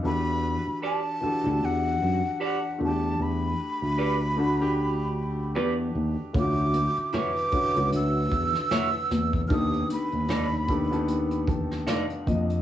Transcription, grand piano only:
0, 0, Header, 1, 2, 480
1, 0, Start_track
1, 0, Key_signature, 2, "major"
1, 0, Tempo, 788436
1, 26, Time_signature, 4, 2, 24, 8
1, 7680, End_track
2, 0, Start_track
2, 0, Title_t, "Grand piano"
2, 0, Program_c, 0, 0
2, 0, Control_c, 0, 64, 127
2, 15, Note_on_c, 0, 52, 62
2, 19, Note_on_c, 0, 62, 60
2, 25, Note_on_c, 0, 66, 63
2, 28, Note_on_c, 0, 67, 58
2, 30, Note_on_c, 0, 69, 71
2, 35, Control_c, 0, 64, 0
2, 131, Control_c, 0, 64, 127
2, 619, Note_off_c, 0, 52, 0
2, 621, Note_off_c, 0, 62, 0
2, 623, Note_off_c, 0, 66, 0
2, 625, Note_off_c, 0, 67, 0
2, 626, Note_off_c, 0, 69, 0
2, 734, Note_on_c, 0, 52, 68
2, 739, Note_on_c, 0, 62, 59
2, 741, Note_on_c, 0, 66, 59
2, 747, Note_on_c, 0, 67, 57
2, 751, Note_on_c, 0, 69, 72
2, 853, Note_off_c, 0, 52, 0
2, 855, Note_off_c, 0, 62, 0
2, 856, Note_off_c, 0, 66, 0
2, 859, Note_off_c, 0, 67, 0
2, 861, Note_off_c, 0, 69, 0
2, 873, Note_on_c, 0, 52, 63
2, 876, Note_on_c, 0, 62, 66
2, 879, Note_on_c, 0, 66, 61
2, 885, Note_on_c, 0, 67, 60
2, 888, Note_on_c, 0, 69, 70
2, 1646, Note_off_c, 0, 52, 0
2, 1647, Note_off_c, 0, 62, 0
2, 1649, Note_off_c, 0, 66, 0
2, 1652, Note_off_c, 0, 67, 0
2, 1653, Note_off_c, 0, 69, 0
2, 1695, Note_on_c, 0, 57, 72
2, 1702, Note_on_c, 0, 62, 62
2, 1712, Note_on_c, 0, 66, 56
2, 1715, Control_c, 0, 64, 0
2, 1750, Note_on_c, 0, 67, 73
2, 1755, Note_off_c, 0, 66, 0
2, 1825, Control_c, 0, 64, 127
2, 2485, Note_off_c, 0, 57, 0
2, 2488, Note_off_c, 0, 62, 0
2, 2512, Note_off_c, 0, 67, 0
2, 2656, Note_on_c, 0, 57, 79
2, 2664, Note_on_c, 0, 62, 68
2, 2670, Note_on_c, 0, 66, 81
2, 2774, Note_off_c, 0, 57, 0
2, 2778, Note_off_c, 0, 62, 0
2, 2781, Note_off_c, 0, 66, 0
2, 2795, Note_on_c, 0, 57, 75
2, 2802, Note_on_c, 0, 62, 69
2, 2811, Note_on_c, 0, 67, 95
2, 3567, Note_off_c, 0, 57, 0
2, 3570, Note_off_c, 0, 62, 0
2, 3574, Note_off_c, 0, 67, 0
2, 3856, Note_on_c, 0, 50, 61
2, 3861, Note_on_c, 0, 61, 61
2, 3866, Note_on_c, 0, 64, 53
2, 3872, Note_on_c, 0, 65, 61
2, 3875, Control_c, 0, 64, 0
2, 3911, Note_on_c, 0, 66, 68
2, 3915, Note_off_c, 0, 65, 0
2, 3966, Control_c, 0, 64, 127
2, 4459, Note_off_c, 0, 50, 0
2, 4461, Note_off_c, 0, 61, 0
2, 4463, Note_off_c, 0, 64, 0
2, 4486, Note_off_c, 0, 66, 0
2, 4576, Note_on_c, 0, 50, 67
2, 4581, Note_on_c, 0, 61, 61
2, 4586, Note_on_c, 0, 64, 58
2, 4591, Note_on_c, 0, 66, 66
2, 4693, Note_off_c, 0, 50, 0
2, 4696, Note_off_c, 0, 61, 0
2, 4699, Note_off_c, 0, 64, 0
2, 4701, Note_off_c, 0, 66, 0
2, 4714, Note_on_c, 0, 50, 66
2, 4719, Note_on_c, 0, 61, 62
2, 4724, Note_on_c, 0, 64, 64
2, 4730, Note_on_c, 0, 66, 75
2, 5486, Note_off_c, 0, 50, 0
2, 5489, Note_off_c, 0, 61, 0
2, 5491, Note_off_c, 0, 64, 0
2, 5494, Note_off_c, 0, 66, 0
2, 5776, Note_on_c, 0, 51, 67
2, 5779, Note_on_c, 0, 59, 64
2, 5784, Note_on_c, 0, 62, 61
2, 5788, Note_on_c, 0, 67, 59
2, 5792, Note_on_c, 0, 69, 76
2, 5794, Control_c, 0, 64, 0
2, 5896, Control_c, 0, 64, 127
2, 6379, Note_off_c, 0, 51, 0
2, 6381, Note_off_c, 0, 59, 0
2, 6383, Note_off_c, 0, 62, 0
2, 6385, Note_off_c, 0, 67, 0
2, 6387, Note_off_c, 0, 69, 0
2, 6500, Note_on_c, 0, 51, 67
2, 6503, Note_on_c, 0, 59, 60
2, 6506, Note_on_c, 0, 62, 60
2, 6512, Note_on_c, 0, 67, 64
2, 6514, Note_on_c, 0, 69, 80
2, 6616, Note_off_c, 0, 51, 0
2, 6617, Note_off_c, 0, 59, 0
2, 6619, Note_off_c, 0, 62, 0
2, 6622, Note_off_c, 0, 67, 0
2, 6623, Note_off_c, 0, 69, 0
2, 6640, Note_on_c, 0, 51, 77
2, 6644, Note_on_c, 0, 59, 77
2, 6650, Note_on_c, 0, 62, 75
2, 6652, Note_on_c, 0, 67, 70
2, 6656, Note_on_c, 0, 69, 86
2, 6988, Note_on_c, 0, 81, 62
2, 7211, Note_off_c, 0, 81, 0
2, 7229, Note_on_c, 0, 77, 62
2, 7410, Note_off_c, 0, 51, 0
2, 7412, Note_off_c, 0, 59, 0
2, 7415, Note_off_c, 0, 62, 0
2, 7416, Note_off_c, 0, 67, 0
2, 7418, Note_off_c, 0, 69, 0
2, 7452, Note_off_c, 0, 77, 0
2, 7472, Note_on_c, 0, 75, 70
2, 7680, Note_off_c, 0, 75, 0
2, 7680, End_track
0, 0, End_of_file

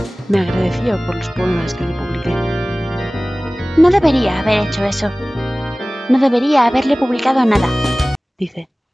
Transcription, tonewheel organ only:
0, 0, Header, 1, 2, 480
1, 0, Start_track
1, 0, Key_signature, -2, "major"
1, 0, Tempo, 441826
1, 526, Time_signature, 4, 2, 24, 8
1, 8856, End_track
2, 0, Start_track
2, 0, Title_t, "Tonewheel organ"
2, 0, Program_c, 0, 16
2, 370, Note_on_c, 0, 72, 93
2, 516, Note_on_c, 0, 50, 46
2, 520, Note_on_c, 0, 58, 43
2, 529, Note_on_c, 0, 65, 51
2, 529, Note_on_c, 0, 69, 57
2, 529, Note_on_c, 0, 74, 75
2, 533, Note_on_c, 0, 60, 47
2, 535, Note_off_c, 0, 72, 0
2, 670, Note_off_c, 0, 74, 0
2, 853, Note_on_c, 0, 75, 71
2, 883, Note_off_c, 0, 50, 0
2, 885, Note_off_c, 0, 58, 0
2, 892, Note_off_c, 0, 60, 0
2, 1014, Note_on_c, 0, 77, 78
2, 1016, Note_off_c, 0, 75, 0
2, 1335, Note_off_c, 0, 77, 0
2, 1347, Note_on_c, 0, 75, 81
2, 1443, Note_off_c, 0, 65, 0
2, 1443, Note_off_c, 0, 69, 0
2, 1488, Note_on_c, 0, 50, 46
2, 1497, Note_on_c, 0, 56, 40
2, 1503, Note_off_c, 0, 75, 0
2, 1503, Note_on_c, 0, 65, 57
2, 1504, Note_on_c, 0, 74, 83
2, 1507, Note_on_c, 0, 68, 58
2, 1512, Note_on_c, 0, 60, 52
2, 1849, Note_off_c, 0, 50, 0
2, 1854, Note_off_c, 0, 56, 0
2, 1862, Note_off_c, 0, 60, 0
2, 1958, Note_off_c, 0, 68, 0
2, 1962, Note_off_c, 0, 65, 0
2, 1971, Note_on_c, 0, 68, 55
2, 1975, Note_on_c, 0, 65, 50
2, 1984, Note_on_c, 0, 72, 82
2, 1989, Note_off_c, 0, 74, 0
2, 2415, Note_off_c, 0, 68, 0
2, 2417, Note_off_c, 0, 65, 0
2, 2443, Note_on_c, 0, 53, 45
2, 2451, Note_on_c, 0, 55, 40
2, 2454, Note_on_c, 0, 58, 52
2, 2456, Note_on_c, 0, 67, 55
2, 2462, Note_on_c, 0, 65, 55
2, 2469, Note_off_c, 0, 72, 0
2, 2482, Note_on_c, 0, 74, 77
2, 3238, Note_on_c, 0, 70, 67
2, 3238, Note_on_c, 0, 71, 63
2, 3259, Note_on_c, 0, 75, 102
2, 3284, Note_off_c, 0, 74, 0
2, 3362, Note_off_c, 0, 53, 0
2, 3366, Note_off_c, 0, 55, 0
2, 3368, Note_off_c, 0, 58, 0
2, 3369, Note_off_c, 0, 67, 0
2, 3372, Note_off_c, 0, 65, 0
2, 3416, Note_on_c, 0, 59, 44
2, 3418, Note_on_c, 0, 53, 44
2, 3432, Note_on_c, 0, 63, 51
2, 3775, Note_off_c, 0, 59, 0
2, 3776, Note_off_c, 0, 53, 0
2, 3783, Note_off_c, 0, 63, 0
2, 3897, Note_on_c, 0, 73, 78
2, 3915, Note_off_c, 0, 75, 0
2, 4158, Note_off_c, 0, 70, 0
2, 4158, Note_off_c, 0, 71, 0
2, 4211, Note_on_c, 0, 71, 68
2, 4218, Note_off_c, 0, 73, 0
2, 4283, Note_off_c, 0, 71, 0
2, 4351, Note_on_c, 0, 51, 43
2, 4358, Note_on_c, 0, 58, 37
2, 4365, Note_on_c, 0, 67, 52
2, 4369, Note_on_c, 0, 63, 54
2, 4372, Note_on_c, 0, 74, 55
2, 4382, Note_on_c, 0, 72, 75
2, 4844, Note_off_c, 0, 67, 0
2, 4857, Note_on_c, 0, 67, 49
2, 4861, Note_on_c, 0, 70, 53
2, 4870, Note_off_c, 0, 72, 0
2, 4876, Note_on_c, 0, 75, 78
2, 5117, Note_off_c, 0, 51, 0
2, 5120, Note_off_c, 0, 58, 0
2, 5127, Note_off_c, 0, 74, 0
2, 5287, Note_off_c, 0, 63, 0
2, 5332, Note_off_c, 0, 67, 0
2, 5334, Note_off_c, 0, 70, 0
2, 5345, Note_on_c, 0, 67, 51
2, 5347, Note_on_c, 0, 70, 57
2, 5358, Note_off_c, 0, 75, 0
2, 5366, Note_on_c, 0, 74, 76
2, 5796, Note_off_c, 0, 74, 0
2, 5823, Note_off_c, 0, 67, 0
2, 5836, Note_on_c, 0, 67, 53
2, 5837, Note_on_c, 0, 63, 51
2, 5857, Note_on_c, 0, 72, 69
2, 6256, Note_off_c, 0, 70, 0
2, 6271, Note_off_c, 0, 63, 0
2, 6271, Note_off_c, 0, 67, 0
2, 6292, Note_on_c, 0, 55, 41
2, 6295, Note_on_c, 0, 57, 40
2, 6303, Note_on_c, 0, 67, 48
2, 6307, Note_on_c, 0, 69, 50
2, 6311, Note_on_c, 0, 63, 50
2, 6324, Note_on_c, 0, 74, 72
2, 6328, Note_off_c, 0, 72, 0
2, 6654, Note_off_c, 0, 55, 0
2, 6656, Note_off_c, 0, 57, 0
2, 6664, Note_off_c, 0, 63, 0
2, 7072, Note_on_c, 0, 68, 57
2, 7080, Note_on_c, 0, 70, 59
2, 7086, Note_on_c, 0, 75, 94
2, 7126, Note_off_c, 0, 74, 0
2, 7213, Note_off_c, 0, 67, 0
2, 7215, Note_off_c, 0, 69, 0
2, 7222, Note_on_c, 0, 56, 46
2, 7228, Note_on_c, 0, 58, 39
2, 7246, Note_on_c, 0, 64, 53
2, 7597, Note_off_c, 0, 56, 0
2, 7601, Note_off_c, 0, 58, 0
2, 7610, Note_off_c, 0, 64, 0
2, 7994, Note_off_c, 0, 68, 0
2, 7998, Note_off_c, 0, 70, 0
2, 8037, Note_off_c, 0, 75, 0
2, 8050, Note_on_c, 0, 75, 62
2, 8200, Note_off_c, 0, 75, 0
2, 8856, End_track
0, 0, End_of_file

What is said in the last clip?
Me agradeció por los poemas que le publiqué. No debería haber hecho eso, no debería haberle publicado nada, dice.